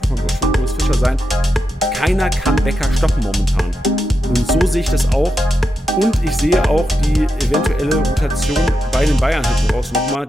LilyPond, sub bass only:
\new Staff \with { instrumentName = "Sub bass" } { \clef bass \time 4/4 \key f \minor \tempo 4 = 118 f,,8 r16 f,,16 r8 f,,8 r8 f,,8 r16 f,,16 r8 | f,,8 r16 f,,16 r8 f,,8 r8 f,,8 r16 f,,16 r8 | f,,8 r16 f,,16 r8 f,,8 r8 f,,8 r16 f,,16 r8 | f,,8 r16 f,,16 r8 f,,8 r8 f,,16 r8 f,,8 r16 |
f,,8 r16 f,,16 r8 f,,8 r8 f,,8 r16 f,,16 r8 | }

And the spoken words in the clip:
von Urs, Urs Fischer sein. Keiner kann Becker stoppen momentan. Und so sehe ich das auch. Und ich sehe auch die eventuelle Rotation bei den Bayern hinten raus nochmal,